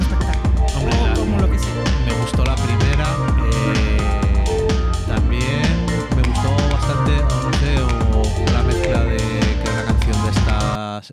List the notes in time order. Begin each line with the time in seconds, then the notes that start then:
Already playing: C2 C4 D#4 A#4 D5 A#5
0.10 closed hi-hat
0.20 F1 A3 D#4 F4 G4 A4 D#5 A5, kick, open hi-hat
0.33 finger snap, closed hi-hat
0.45 F2, kick, closed hi-hat
0.56 A3 D#4 F4 G4, muted clean electric guitar stroke, muted fingered electric bass stroke, closed hi-hat
0.68 F1, muted clean electric guitar stroke, open hi-hat
0.80 F1 A3 D#4 F4 G4, muted clean electric guitar stroke, closed hi-hat
0.91 F2 F4 G4 A4 D#5, kick, snare, closed hi-hat
1.15 F1 A3 D#4 F4 C5, open hi-hat
1.28 F1
1.39 A#1 A#3 C4 D4 A4 D5 A5 C6, muted clean electric guitar stroke, kick, closed hi-hat
1.51 D4 A4 A#4 C5
1.62 A#2, open hi-hat
1.74 A#3 C4 D4 A5
1.86 A#1, kick, snare, closed hi-hat
2.09 A#2 A#3 C4 D4 A4 A#4 C5, open hi-hat
2.22 closed hi-hat
2.34 G1 G#4 F5 B5, kick, closed hi-hat
2.45 G#3 B3 F4 G4, finger snap, muted clean electric guitar stroke, closed hi-hat
2.57 G2 G#3 B3 F4 G#4, muted clean electric guitar stroke, open hi-hat
2.69 G2, muted clean electric guitar stroke, closed hi-hat
2.80 G1 G#3 B3 F4 G4 G#4 B4, kick, snare, closed hi-hat
2.93 finger snap
3.04 C3 D#4 A#4 C5 D5 A#5, open hi-hat
3.16 C3 C4 D4 D#4 A#4
3.28 C2 C4 D4 D#4 A#4, kick, closed hi-hat
3.40 D#4 A#4 C5 D5
3.52 C3, open hi-hat
3.64 C4 D#4 A#4 D5
3.75 C2, kick, snare, closed hi-hat
3.98 F1 A3 D#4 F4 G4 A4 D#5 A5, kick, open hi-hat
4.11 closed hi-hat
4.22 F2, kick, closed hi-hat
4.35 A3 D#4 F4 G4, muted clean electric guitar stroke, muted fingered electric bass stroke, closed hi-hat
4.46 F1 A3 D#4 F4 A4, muted clean electric guitar stroke, open hi-hat
4.58 F1, muted clean electric guitar stroke, closed hi-hat
4.69 F2 A3 D#4 F4 G4 A4 D#5, kick, snare, closed hi-hat
4.93 F1, open hi-hat
5.05 F1 A3 D#4 F4 G4
5.17 A#1 A#3 C4 D4 A4 D5 A5 C6, muted clean electric guitar stroke, kick, closed hi-hat
5.29 D4 A4 A#4 C5
5.41 A#2, open hi-hat
5.53 A#3 C4 D4 A5
5.64 A#1, kick, snare, closed hi-hat
5.87 A#2 A#3 C4 D4 A4 A#4 C5, open hi-hat
6.00 closed hi-hat
6.11 G1 G#4 F5 B5, kick, closed hi-hat
6.23 G#3 B3 F4 G4, finger snap, muted clean electric guitar stroke, closed hi-hat
6.35 G2 G#3 B3 F4 G#4, muted clean electric guitar stroke, open hi-hat
6.47 G2, muted clean electric guitar stroke, closed hi-hat
6.58 G1 G#3 B3 F4 G4 G#4 B4, kick, snare, closed hi-hat
6.71 finger snap
6.82 C3 D#4 A#4 C5 D5 A#5, open hi-hat
6.94 C3 C4 D4 D#4 A#4
7.05 C2 C4 D4 D#4 A#4, kick, closed hi-hat
7.18 D#4 A#4 C5 D5, closed hi-hat
7.30 C3, open hi-hat
7.41 C4 D#4 A#4 D5, closed hi-hat
7.53 C2, kick, snare, closed hi-hat
7.66 closed hi-hat
7.76 F1 A3 D#4 F4 G4 A4 D#5 A5, kick, open hi-hat
7.89 finger snap, closed hi-hat
8.01 F2, kick, closed hi-hat
8.12 A3 D#4 F4 G4, muted clean electric guitar stroke, muted fingered electric bass stroke, closed hi-hat
8.24 F1, muted clean electric guitar stroke, open hi-hat
8.36 F1 A3 D#4 F4 G4, muted clean electric guitar stroke, closed hi-hat
8.47 F2 F4 G4 A4 D#5, kick, snare, closed hi-hat
8.60 closed hi-hat
8.71 F1 A3 D#4 F4 C5, open hi-hat
8.84 F1, finger snap, closed hi-hat
8.94 A#1 A#3 C4 D4 A4 C5, muted clean electric guitar stroke, kick, closed hi-hat
9.07 D4 A4 A#4 C5
9.18 A#2, open hi-hat, ride
9.30 A#3 C4 D4 A5
9.42 A#1, kick, snare, closed hi-hat
9.65 A#2 A#3 C4 D4 A4 A#4 C5, open hi-hat, ride
9.78 closed hi-hat
9.89 G1 F4 B4 G#5, kick, closed hi-hat
10.01 G#3 B3 F4 G4, finger snap, muted clean electric guitar stroke, closed hi-hat
10.13 G2 G#3 B3 F4 G#4, muted clean electric guitar stroke, open hi-hat, ride
10.25 G2, muted clean electric guitar stroke, closed hi-hat
10.36 G1 G#3 B3 F4 G4 G#4 B4, kick, snare, closed hi-hat
10.49 finger snap
10.60 C3 D#4 A#4 C5 D5 A#5, open hi-hat, ride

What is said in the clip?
espectáculo. Hombre, o la- como lo que sea. Me gustó la primera. eh, también me gustó bastante, o no sé, o fue la mezcla de que era una canción de estas